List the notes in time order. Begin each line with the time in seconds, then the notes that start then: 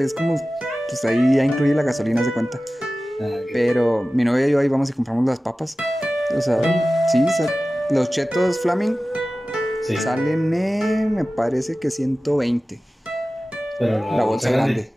Already playing: A4 B4
0.17 E5
0.61 D5
1.07 E5
1.48 D3 D5 E5
1.54 D5
2.15 B4
2.56 A4
2.80 G4 A4
3.04 G#4
3.18 A4
3.68 D5
5.79 E5
6.01 D5
6.63 E3 E5
7.27 E5
7.43 E5
7.47 C#5 D5
7.59 D5
8.31 A#4 B4
8.45 B4
9.15 B4
9.48 B4
9.53 A4
9.95 A2 A4
10.15 B4
10.81 A4
11.27 A#4
11.40 A4
11.54 A#4
11.66 A4
13.06 E5
13.52 D5
14.00 A5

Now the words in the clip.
Es como, pues ahí ya incluye la gasolina, se cuenta. Ah. Pero mi novia y yo ahí vamos y compramos las papas. O sea, sí, los chetos Flaming Sí, salen en, me parece que 120. pero La, bolsa grande.